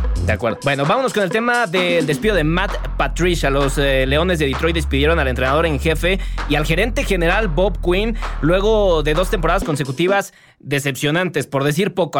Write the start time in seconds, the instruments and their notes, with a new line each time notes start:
0.04 cross-stick
0.16 detuned saw bass F2, open hi-hat, shaker
0.28 shaker
0.39 shaker
0.50 cross-stick
0.62 open hi-hat, shaker
0.74 shaker
0.85 clap, shaker
1.08 open hi-hat, shaker
1.20 shaker
1.31 cross-stick, shaker
1.54 open hi-hat, shaker
1.66 shaker
1.77 snare, clap, shaker
1.89 snare
2.00 snare, open hi-hat, shaker
2.12 snare, shaker
2.23 detuned saw bass F1
2.69 clap
3.62 clap
4.08 detuned saw bass C#2
4.54 clap
5.47 clap
5.93 detuned saw bass F1
6.39 clap
7.31 clap
7.77 detuned saw bass D#1
8.23 clap
9.16 clap
9.62 kick, snare
9.73 cross-stick
9.85 detuned saw bass F1, open hi-hat
10.08 kick, snare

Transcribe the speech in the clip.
de acuerdo. Bueno, vámonos con el tema del despido de Matt Patricia. Los eh, Leones de Detroit despidieron al entrenador en jefe y al gerente general Bob Quinn luego de dos temporadas consecutivas decepcionantes, por decir poco.